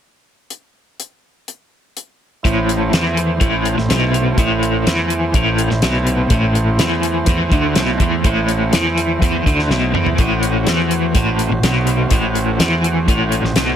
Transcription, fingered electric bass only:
2.45 A1
2.93 E2
3.41 A1
3.79 A1
3.92 B1
4.38 A1
4.87 E2
5.34 A1
5.72 A1
5.84 B1
6.30 A1
6.80 E2
7.27 E2
7.52 D2
7.76 B1
8.01 E2
8.25 A1
8.73 E2
9.22 E2
9.46 D2
9.70 B1
9.95 E2
10.19 A1
10.67 E2
11.15 A1
11.52 A1
11.63 B1
12.11 A1
12.60 E2
13.08 A1
13.44 A1
13.56 B1

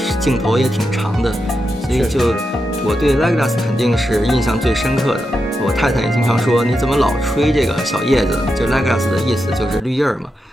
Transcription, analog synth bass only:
0.28 G#1
0.45 G#2
1.33 G#1
1.84 D#2
2.02 C#2
2.19 D#2
3.07 A#1
3.24 A#2
4.12 A#1
4.63 C#2
4.82 A#1
5.33 F1
5.87 A#1
6.03 A#2
6.92 A#1
7.42 A#2
7.62 F2
8.12 F#1
8.66 F#1
8.82 F#2
9.70 F#1

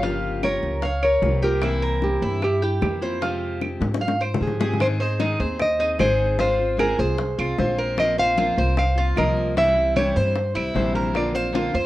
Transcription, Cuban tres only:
0.03 F4
0.43 A#4
0.83 F5
1.03 C#5
1.43 G4
1.63 E4
1.82 A#4
2.22 E4
2.62 G4
3.02 C5
3.22 F4
4.01 F5
4.21 C5
4.60 G#4
5.00 C5
5.20 D#4
5.40 C5
5.80 D#4
5.99 G#4
6.40 F4
6.79 G#4
6.99 C5
7.39 F4
7.79 A#4
8.19 C5
8.38 F4
8.58 C5
8.98 F4
9.18 A#4
9.58 E4
9.96 G4
10.16 C5
10.55 E4
10.95 A#4
11.35 C5
11.55 F4
11.75 C5

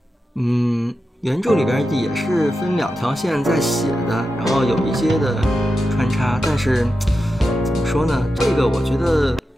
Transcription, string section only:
1.47 G#3 C4 D#4 G5
3.46 A#3 C#4 F4 G#4
4.45 C4 E4 G4

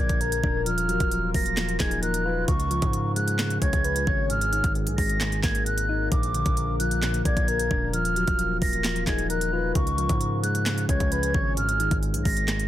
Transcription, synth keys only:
Already playing: A#2 D3 F3
0.00 A#3
0.21 A#2
0.44 D4
0.67 F3
0.89 F#3
1.12 F3
1.35 A#3
1.57 F3
1.80 D#4
2.02 F3
2.25 F4
2.48 C#3
2.71 F3
2.94 C#3
3.16 G#3
3.39 C#3
3.62 C#4
3.85 C#3
4.07 C#5
4.30 G#2
4.52 D#3
4.76 G#2
4.98 G#3
5.21 G#2
5.43 A#3
5.66 G#2
5.89 D#4
6.12 A#2
6.35 D3
6.57 A#2
6.80 F3
7.03 A#2
7.25 A#3
7.48 A#2
7.71 D4
7.94 F3
8.16 F#3
8.39 F3
8.62 A#3
8.85 F3
9.07 D#4
9.30 F3
9.53 F4
9.75 C#3
9.98 F3
10.21 C#3
10.43 G#3
10.66 C#3
10.89 C#4
11.12 C#3
11.35 C#5
11.57 G#2
11.80 D#3
12.03 G#2
12.26 G#3
12.48 G#2

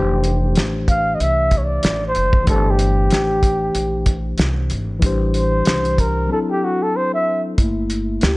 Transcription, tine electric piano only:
Already playing: E3 A3 D4 G4 C5
2.44 E3 A3 D4
2.49 G4 C5
4.99 E3 G3 D4
5.05 G4 C5
6.27 F#3 C4 D4
6.33 E4 A4
7.58 A3 A#3 E4
8.23 G4

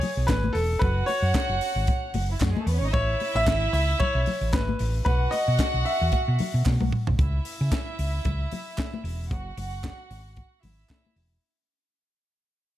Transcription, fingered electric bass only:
0.17 B1
0.29 G#1
0.54 E1
0.82 F#1
1.22 F#2
1.49 F#1
1.76 G#1
2.14 F#1
2.41 F#2
2.66 E2
2.81 G#1
2.94 A1
3.35 A1
3.47 G#1
3.73 C#2
4.15 B1
4.41 A1
4.53 G#1
4.80 A1
5.06 B1
5.48 B2
5.74 B1
6.01 E2
6.28 B2
6.54 B2
6.66 B2
6.82 B1
7.08 B1
7.19 C#2
7.61 C#3
7.99 C#2
8.25 C#2
9.04 E1
9.31 F#1
9.57 F#1
10.10 G#1
10.63 G#1
11.16 E1

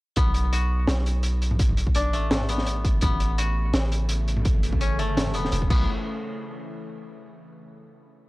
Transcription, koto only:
0.17 B3
0.52 F#4
1.95 D4
2.13 A3
2.49 B3
3.02 B3
3.38 F#4
4.81 C#4
4.99 A3
5.35 B3
5.70 B3

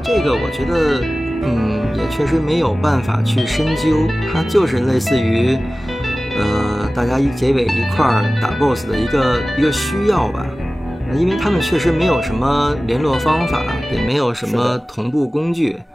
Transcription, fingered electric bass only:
0.17 C2
0.59 E1
1.01 B1
1.42 D2
1.84 A#1
2.25 B1
2.66 F#2
3.07 A2
3.50 G#1
3.91 A1
4.33 E2
4.74 G2
5.16 F#2
5.58 E1
6.00 B1
6.41 D2
6.84 C2
7.25 B1
7.66 F#2
8.08 A2
8.50 D#2
8.91 E1
9.32 B1
9.74 D2
10.17 C2
10.59 E1
11.01 B1
11.42 D2
11.84 C2
12.26 E1
12.67 B1
13.09 D2
13.50 C2
13.92 E1

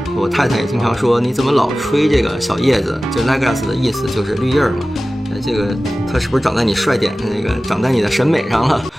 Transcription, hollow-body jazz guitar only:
0.50 G#3 C#4 D4
1.69 G#3 C4 F#4 B4
3.02 D#3 G3 C#4 F#4
3.47 G#3 A#3 E4
4.51 D#3 G#3 C4
5.85 G#3 D4 G4

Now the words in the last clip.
我太太也经常说，你怎么老吹这个小叶子？就 Legolas 的意思就是绿叶儿嘛。呃，这个他是不是长在你帅点那个长在你的审美上了？